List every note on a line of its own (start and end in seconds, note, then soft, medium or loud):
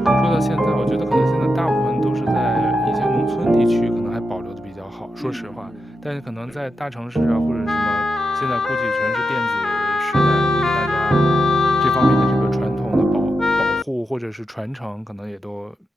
0.00 0.11 C#2 medium
0.00 0.12 G3 soft
0.00 0.12 A#3 soft
0.00 0.12 F4 medium
0.00 0.11 G4 medium
0.00 0.12 C#5 medium
0.00 0.12 F5 medium
0.00 0.11 G5 medium
0.06 2.24 C2 medium
0.06 0.57 D5 medium
0.06 0.57 G#5 medium
0.06 0.61 D6 medium
0.34 0.77 D#3 soft
0.58 1.04 G#3 soft
0.58 1.11 C5 soft
0.58 1.14 C6 medium
0.87 1.32 D#3 soft
1.11 1.59 C3 soft
1.11 1.66 A#4 medium
1.11 1.69 A#5 medium
1.42 1.88 D#3 soft
1.68 2.16 G#3 soft
1.68 2.23 G#4 soft
1.68 2.27 G#5 medium
1.98 2.28 D#3 soft
2.27 3.43 B1 medium
2.27 2.37 G5 medium
2.36 2.46 G#5 medium
2.45 2.56 G5 medium
2.55 3.04 D#3 soft
2.55 2.65 G#5 medium
2.65 2.75 G5 medium
2.74 2.84 G#5 medium
2.83 3.35 G#3 soft
2.83 2.94 G5 medium
2.94 3.04 G#5 medium
3.02 3.44 G4 soft
3.02 3.46 G5 medium
3.17 3.47 D#3 soft
3.43 7.09 A#1 soft
3.43 7.09 F3 soft
3.43 7.10 A#3 soft
3.43 7.11 D4 soft
3.43 6.53 F4 soft
3.43 6.57 F5 medium
3.47 6.53 D5 soft
7.15 10.11 D#2 soft
7.15 10.11 D#3 soft
7.15 10.11 A#3 soft
7.15 10.11 D#4 soft
7.67 8.19 G#4 medium
8.17 8.67 G4 medium
8.66 9.16 C5 medium
9.15 9.65 A#4 medium
9.63 10.12 G#4 medium
10.13 11.08 D2 soft
10.13 11.08 F3 soft
10.13 11.08 B3 soft
10.13 10.65 G4 medium
10.13 11.08 G4 soft
10.63 10.87 F4 medium
10.87 11.14 G#4 medium
11.11 12.00 D2 medium
11.11 12.00 F3 soft
11.11 12.00 B3 soft
11.11 12.00 G4 soft
11.11 12.49 G4 medium
12.01 12.91 C2 medium
12.01 12.91 D#3 medium
12.01 12.91 C4 soft
12.01 12.91 G4 medium
12.93 13.82 G#1 medium
12.93 13.82 D#3 soft
12.93 13.82 C4 soft
12.93 13.82 F4 soft
13.41 13.82 A#4 medium